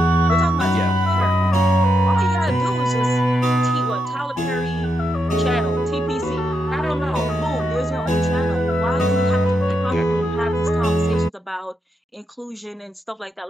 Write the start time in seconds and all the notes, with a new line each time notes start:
Already playing: E2 B3 E4 G#4 F#5 C#6
0.29 E5
0.60 F#2 B3 D#4 F#4 F#5 B5
1.06 E5
1.21 D#5
1.52 A#3 C#4 F#4 C#5 A#5
1.84 B4
2.15 A#4
2.47 B2 B4 B5
3.42 B3 D#4 F#4 D#6
3.90 C#6
4.05 B5
4.36 E2 B3 E4 G#4 G#5
4.84 F#5
5.00 E5
5.15 C#5
5.29 A3 C#4 F#4 G#4 D#5
5.76 B4
5.92 C#5
6.08 A4
6.22 D#2 F#4 B4
6.38 A4
6.53 G#4
6.68 A4
6.83 B4
6.99 C#5
7.14 A3 B3 F#4 B4 D#5
7.29 G#4
7.44 A4
7.60 F#4
7.75 G#4
7.91 A4
8.07 E2 G#3 B3 G#4 B4 G#5
8.53 F#5
8.69 E5
8.99 F#2 A3 B3 F#4 D#5
9.15 E5
9.31 D#5
9.46 B4
9.61 C#5
9.91 E2 G#4 B4
10.22 G#4
10.38 A4
10.52 B4
10.68 D#5
10.83 G#3 B3 G#4 C#5
11.13 B4